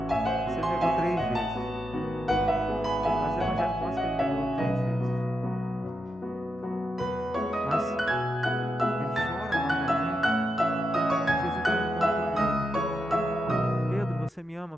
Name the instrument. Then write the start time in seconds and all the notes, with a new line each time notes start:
grand piano
Already playing: A1 E3 C#4 F#4 C#5 F#5
0.09 A1 E5 G#5
0.25 C5 F#5
0.47 C4 F#4
0.63 G#5 C6
0.81 E3 C4 F#4 E5 G#5
1.17 A1 D#5 F#5
1.35 F#5 A5
1.55 B3 F#4
1.93 D#3 B3 F#4
2.28 G#1 B4 F#5
2.48 B4 E5
2.68 B3 G#4
2.84 G#5 B5
3.03 E3 B3 G#4 E5 G#5
3.40 A1 C#5 F#5
3.58 E5 G#5
3.81 C#4 F#4
3.97 D#5 F#5
4.19 C#3 C#4 F#4 C#5 E5
4.58 B1 B4 D#5
5.00 B3 F#4
5.43 F#3 B3 F#4
5.83 F#2
6.22 B3 F#4
6.63 F#3 B3 F#4
6.98 E2 B4 B5
7.34 G#3 B3 E4 C#5 C#6
7.53 D#5 D#6
7.71 G#3 B3 E4 E5 E6
7.99 F#6
8.08 B2 G#5 G#6
8.43 G#3 B3 E4 F#5 F#6
8.80 G#3 B3 E4 E5 E6
9.16 E2 A5 A6
9.52 E3 C#4 E4 G#5 G#6
9.69 F#5 F#6
9.88 E3 C#4 E4 E5 E6
10.23 A2 F#5 F#6
10.58 E3 C#4 E4 E5 E6
10.94 E3 C#4 E4 D#5 D#6
11.10 C#5 C#6
11.27 E2 G#5 G#6
11.65 E3 G#3 E4 F#5 F#6
12.01 E3 G#3 E4 E5 E6
12.36 C#2 D#5 D#6
12.74 E3 G#3 E4 C#5 C#6
13.11 E3 G#3 E4 E5 E6
13.47 B1 D#3 B3 F#4 D#6
13.51 D#5